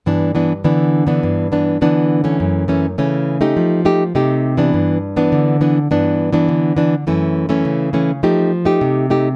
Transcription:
\new Staff \with { instrumentName = "Nylon-string guitar" } { \time 4/4 \key g \major \tempo 4 = 103 << { <e b d'>8 <e b d'>16 r16 <e b d'>8. <e b d'>8. <e b d'>8 <e b d'>8. <e a cis'>16~ | <e a cis'>8 <e a cis'>16 r16 <e a cis'>8. <a ees' g'>8. <a ees' g'>16 r16 <a ees' g'>8. <e b d'>16~ | <e b d'>8 r16 <e b d'>8. <e b d'>16 r16 <e b d'>8. <e b d'>8. <e b d'>16 r16 | <e a cis'>8. <e a cis'>8. <e a cis'>16 r16 <a ees' g'>8 r16 <a ees' g'>8. <a ees' g'>16 r16 | } \\ { g,4 d4 g,4 d4 | fis,4 cis4 f4 c4 | g,4 d4 g,4 d4 | fis,4 cis4 f4 c4 | } >> }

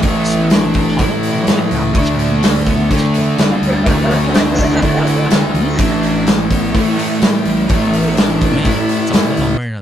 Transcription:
<<
  \new Staff \with { instrumentName = "Lead electric guitar" } { \time 4/4 \key d \major \tempo 4 = 125 a8. b16 d'4 e'4 r4 | d'4 r8 b8 a4 g4 | a8. cis'16 d'4 e'4 r4 | d'4 r8 b8 a8 a8 g4 |
a8. b16 d'4 e'4 r4 | }
  \new Staff \with { instrumentName = "Distorted electric guitar" } { \clef bass \time 4/4 \key d \major <a, e a>2 <a, e a>2 | <d a d'>2 <d a d'>2 | <d a d'>2 <d a d'>2 | <a, e a>2 <a, e a>2 |
<a, e a>2 <a, e a>2 | }
  \new Staff \with { instrumentName = "Fingered electric bass" } { \clef bass \time 4/4 \key d \major a,,2 a,4 a,16 r16 cis,8 | d,2 d4 d16 r16 d,8 | d,2 d4 d16 r16 d,8 | a,,2 a,4 a,16 r16 a,,8 |
a,,2 a,4 a,16 r16 cis,8 | }
  \new DrumStaff \with { instrumentName = "Drums" } \drummode { \time 4/4 <hho bd>8 hho8 <hho sn>8 <hho bd>8 <hho bd>8 hho8 <hho sn>8 hho8 | <hho bd>8 hho8 <hho sn>8 <hho bd>8 <hho bd>8 hho8 <hho sn>8 hho8 | <hho bd>8 hho8 <hho sn>8 <hho bd>8 <hho bd>8 hho8 <hho sn>8 hho8 | <hho bd>8 hho8 <hho sn>8 <hho bd>8 <hho bd>8 hho8 <hho sn>8 hho8 |
<hho bd>8 hho8 <hho sn>8 <hho bd>8 <hho bd>8 hho8 <hho sn>8 hho8 | }
>>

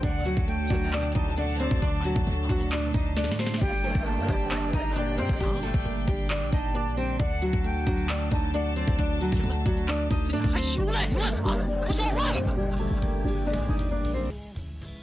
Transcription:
<<
  \new Staff \with { instrumentName = "Flute" } { \time 4/4 \key g \minor \tempo 4 = 134 fis''4 g''4. a''8 fis''8 d''8 | r1 | g''4 a''4. bes''8 g''8 g''8 | r2 r8 a''4 g''8 |
fis''4 g''4. a''8 fis''8 d''8 | r1 | r1 | r1 | }
  \new Staff \with { instrumentName = "String section" } { \time 4/4 \key g \minor << { <fis a' a''>1~ | <fis a' a''>1 | <g' d'' g''>1~ | <g' d'' g''>1 |
<fis a' a''>1~ | <fis a' a''>1 | <d'' g''>1~ | <d'' g''>1 | } \\ { d'1~ | d'1~ | d'1~ | d'1~ |
d'1~ | d'1 | g'1~ | g'1 | } >> }
  \new Staff \with { instrumentName = "Nylon-string guitar" } { \time 4/4 \key g \minor <d' d''>8 <fis fis'>4 <fis fis'>8 <d' d''>8 <ees' ees''>8 <d' d''>8 <c' c''>8 | <d' d''>8 <fis fis'>4 <fis fis'>8 <d' d''>8 <ees' ees''>8 <d' d''>8 <c' c''>8 | <g g'>8 <a a'>4 <g g'>8 <d' d''>8 <ees' ees''>8 <d' d''>8 <c' c''>8 | <g g'>8 <a a'>4 <g g'>8 <d' d''>8 <ees' ees''>8 <d' d''>8 <c' c''>8 |
<d' d''>8 <fis fis'>4 <fis fis'>8 <d' d''>8 <ees' ees''>8 <d' d''>8 <c' c''>8 | <d' d''>8 <fis fis'>4 <fis fis'>8 <d' d''>8 <ees' ees''>8 <d' d''>8 <c' c''>8 | <g g'>8 <a a'>4 <g g'>8 <d' d''>8 <ees' ees''>8 <d' d''>8 <c' c''>8 | <g g'>8 <a a'>4 <g g'>8 <d' d''>8 <ees' ees''>8 <d' d''>8 <c' c''>8 | }
  \new Staff \with { instrumentName = "Synth keys" } { \time 4/4 \key g \minor d8 fis8 a8 d'4 d'8 a8 fis8 | d8 fis8 a8 d'4 d'8 a8 fis8 | d8 g8 bes8 d'4 d'8 bes,8 g8 | d8 g8 bes8 d'4 d'8 bes8 g8 |
d8 fis8 a8 d'4 d'8 a8 fis8 | d8 fis8 a8 d'4 d'8 a8 fis8 | d8 g8 bes8 d'4 d'8 bes,8 g8 | d8 g8 bes8 d'4 d'8 bes8 g8 | }
  \new Staff \with { instrumentName = "808-style bass" } { \clef bass \time 4/4 \key g \minor d,8. d,8. d,4 d,4~ d,16 d,16~ | d,8. d,16 d,8 d,4 d,8. a,8. | g,,8. g,,8 g,16 fis,,4 g,,4 g,16 g,,16~ | g,,8. g,,16 g,,8 g,,8. bes,,16 g,,8. bes,,8. |
d,8. d,8. d,4 d,4~ d,16 d,16~ | d,8. d,16 d,8 d,4 d,8 a,16 d,8. | g,,8. g,,8 g,16 fis,,4 g,,4 g,16 g,,16~ | g,,8. g,,16 g,,8 g,,8. bes,,16 g,,8. bes,,8. | }
  \new DrumStaff \with { instrumentName = "Drums" } \drummode { \time 4/4 <hh bd>8 hh16 bd16 hh8 <hh bd>16 hh16 <hc hh>8 <hh bd>8 hh8 hh16 bd16 | <hh bd>8 hh16 bd16 hh8 <hh bd>16 hh16 <hc hh>8 <hh bd>8 \tuplet 3/2 { <hh sn>16 sn16 sn16 <hho sn>16 sn16 sn16 } | <cymc bd>8 hh16 bd16 hh8 <hh bd>16 hh16 <hc hh>8 <hh bd>8 hh8 hh16 bd16 | <hh bd>8 hh16 bd16 hh8 <hh bd>16 hh16 <hc hh>8 <hh bd>8 hh8 hho8 |
<hh bd>8 hh16 bd16 hh8 <hh bd>16 hh16 <hc hh>8 <hh bd>8 hh8 hh16 bd16 | <hh bd>8 hh16 bd16 hh8 <hh bd>16 hh16 <hc hh>8 <hh bd>8 hh16 bd16 hho8 | r4 r4 r4 r4 | r4 r4 r4 r4 | }
>>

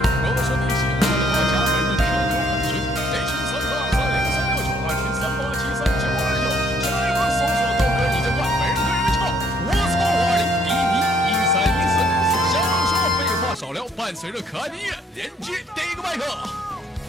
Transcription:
<<
  \new Staff \with { instrumentName = "Glockenspiel" } { \time 6/8 \key c \minor \tempo 4. = 62 g'''4 r8 f'''8 g'''8 g'''8 | g'''4 r8 f'''8 g'''8 g'''8 | g'''4 r8 f'''8 g'''8 g'''8 | g'''4 r8 f'''8 g'''8 g'''8 |
g'''4 r8 f'''8 g'''8 g'''8 | g'''4 r8 f'''8 a'''8 a'''8 | g'''4 r8 f'''8 a'''8 a'''8 | }
  \new Staff \with { instrumentName = "Violin" } { \time 6/8 \key c \minor r4. ees''4. | f''4. ees''4. | g''4 r2 | ees''4. f''4. |
g''4 bes''8 bes''4 r8 | f''4. g''4. | a''4 c'''8 c'''4 r8 | }
  \new Staff \with { instrumentName = "Pedal steel guitar" } { \time 6/8 \key c \minor << { <bes' ees'' bes''>2. | <c' ees' ees''>2.~ | <c' ees' ees''>2.~ | <c' ees' ees''>2.~ |
<c' ees' ees''>2. | <c' f' ees''>2.~ | <c' f' ees''>2. | } \\ { g''2. | bes'2.~ | bes'2. | c''2.~ |
c''2. | a'2.~ | a'2. | } >> }
  \new Staff \with { instrumentName = "Clean electric guitar" } { \clef bass \time 6/8 \key c \minor <c ees c' g'>8 bes8 g'8 c'8 ees8 c'8 | c8 c8 ees8 c8 ees8 bes8 | c8 c8 ees8 c8 ees8 bes8 | c8 c8 ees8 c8 ees8 bes8 |
c8 c8 ees8 c8 ees8 bes8 | f,8 c8 ees8 c8 ees8 a8 | f,8 c8 ees8 c8 ees8 a8 | }
  \new Staff \with { instrumentName = "Fingered electric bass" } { \clef bass \time 6/8 \key c \minor c,2. | c,2. | c,2. | c,2. |
c,2. | f,2. | f,2. | }
  \new DrumStaff \with { instrumentName = "Drums" } \drummode { \time 6/8 <hh bd>8 hh8 hh8 <hh sn>8 hh8 hh8 | <hh bd>8 hh8 hh8 hh8 hh8 hh8 | <hh bd>8 hh8 hh8 hh8 hh8 hh8 | <hh bd>8 hh8 hh8 hh8 hh8 hh8 |
<hh bd>8 hh8 hh8 hh8 <hh bd>8 hh8 | <hh bd>8 hh8 hh8 hh8 hh8 hh8 | <hh bd>8 hh8 hh8 hh8 hh8 hh8 | }
>>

